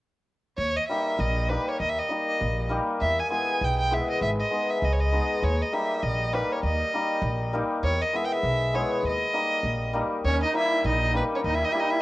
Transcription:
0.57 D#2 C#5
0.76 D#5
0.88 G3 A#3 D#4 G4 E5
1.19 A#1 D#5
1.49 G3 A#3 D#4 G4 B4
1.68 C#5
1.80 D#2 D#5
1.89 E5
1.99 D#5
2.09 G3 A#3 D#4 G4
2.41 A#1
2.69 G3 A#3 D#4 G4
3.01 E2 E5
3.19 G#5
3.30 G#3 B3 E4 G#4 G#5
3.61 B1 G5
3.79 G5
3.91 G#3 B3 E4 G#4 E5
4.10 D#5
4.21 G#1 E5
4.41 D#5
4.51 G#3 B3 D#4 G#4
4.70 E5
4.82 C#2 D#5
4.93 C#5
5.00 D#5
5.12 G#3 B3 D#4 G#4
5.43 D#2 C#5
5.62 D#5
5.72 G3 A#3 D#4 G4 E5
6.03 A#1 D#5
6.33 G3 A#3 D#4 G4 B4
6.52 C#5
6.63 D#2 D#5
6.94 G3 A#3 D#4 G4
7.22 A#1
7.53 G3 A#3 D#4 G4
7.83 E2 C#5
8.01 D#5
8.13 G#3 B3 E4 G#4 E5
8.24 G5
8.32 E5
8.43 B1
8.73 G#3 B3 E4 G#4 C#5
9.03 D#2 D#5
9.33 G3 A#3 D#4 G4
9.63 A#1
9.93 G3 A#3 D#4 G4
10.24 D#2 C#4 C#5
10.43 D#4 D#5
10.53 G3 A#3 D#4 E4 G4 E5
10.84 A#1 D#4 D#5
11.13 G3 A#3 B3 D#4 G4 B4
11.33 C#4 C#5
11.44 D#2 D#4 D#5
11.54 E4 E5
11.64 D#4 D#5
11.71 G3 A#3 D#4 E4 G4 E5
11.80 D#4 D#5
11.90 E4 E5

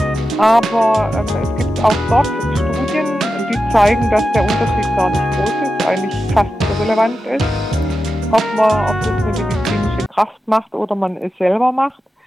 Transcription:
Already playing: B3 F#4
0.00 C#2 C#3 B3 D#4 F#4 G#4 D#5
0.15 snare, shaker
0.30 D#4 C#5, snare, closed hi-hat, shaker
0.47 shaker
0.63 finger snap, snare, clap, closed hi-hat, shaker
0.80 F#4, shaker
0.94 G#1, muted clean electric guitar stroke, closed hi-hat
1.12 C#4, kick, shaker
1.27 F#1 F#3 A#3 D#4 F4 G#4, muted clean electric guitar stroke, closed hi-hat, shaker
1.43 muted fingered electric bass stroke, kick, shaker
1.58 F#1 C#4, kick, closed hi-hat, shaker
1.76 A#3, snare, closed hi-hat, shaker
1.90 E1 E3 B3 D4 F#4 G#4 B4, finger snap, muted clean electric guitar stroke, snare, clap, closed hi-hat, shaker
1.94 G#4
2.08 G#1, kick, shaker
2.24 B3, closed hi-hat, shaker
2.40 D2 B3, shaker
2.54 D#2 D#3 G3 A#3 C#4 F4 C#5, kick, closed hi-hat, shaker
2.58 G3 F4
2.73 snare, shaker
2.88 F#4, snare, closed hi-hat, shaker
3.06 shaker
3.21 F5, finger snap, snare, clap, closed hi-hat, shaker
3.39 G4, shaker
3.53 A#1 G#5, muted clean electric guitar stroke, closed hi-hat
3.70 D#4, shaker
3.84 G#1 G#3 B3 C#4 F#4 A#4, muted clean electric guitar stroke, kick, closed hi-hat, shaker
4.02 kick, shaker
4.17 D#4, muted fingered electric bass stroke, closed hi-hat, shaker
4.34 B1 C#4, kick, snare, closed hi-hat, shaker
4.49 G#1 A#3 C4 D#4 F#4, finger snap, snare, clap, closed hi-hat, shaker
4.53 C4 A#4
4.67 A#1 B3, kick, shaker
4.83 C2, muted clean electric guitar stroke, closed hi-hat, shaker
4.99 D#4, shaker
5.13 C#2 C#3 B3 D#4 F#4, kick, closed hi-hat, shaker
5.19 G#4
5.32 snare, shaker
5.46 D#4, snare, closed hi-hat, shaker
5.65 shaker
5.80 finger snap, snare, clap, closed hi-hat, shaker
5.97 F#4, closed hi-hat, shaker
6.11 G#1, muted clean electric guitar stroke, open hi-hat
6.29 C#4, kick, shaker
6.42 F#3 A#3 F4
6.60 F#1 A#3 D#4 F4 G#4, kick, snare, crash
7.07 G#3 A#4 B4
7.40 G#1 B3 D#4 F4 A#4, kick, snare, crash
7.71 D#2 D#3 G3 A#3 C#4 D#4 F5, kick, closed hi-hat, shaker
7.75 G3 F5
7.90 snare, shaker
8.05 muted clean electric guitar stroke, snare, closed hi-hat, shaker
8.22 A#3, shaker
8.37 A#4, finger snap, muted clean electric guitar stroke, snare, clap, closed hi-hat, shaker
8.56 shaker
8.70 G1 C#4 F#4, closed hi-hat, shaker
8.87 A#3, shaker
9.01 G#1 F#3 G#3 A#3 B3 C#4 F4, kick, closed hi-hat, shaker
9.11 F#4
9.18 F4, kick, shaker
9.33 A#1 B3 D#4, closed hi-hat, shaker
9.50 kick, snare, closed hi-hat, shaker
9.56 C#4
9.65 G#1 F#3 A#3 B3 C4 D#4 F4, finger snap, muted clean electric guitar stroke, snare, clap, closed hi-hat, shaker
9.73 C4
9.83 A#1, kick, shaker
9.98 C2 C4 F#4, closed hi-hat

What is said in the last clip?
Aber ähm, es gibt auch dort Studien, die zeigen, dass der Unterschied gar nicht groß ist, eigentlich fast irrelevant ist, ob man, ob das eine medizinische Kraft macht oder man es selber macht.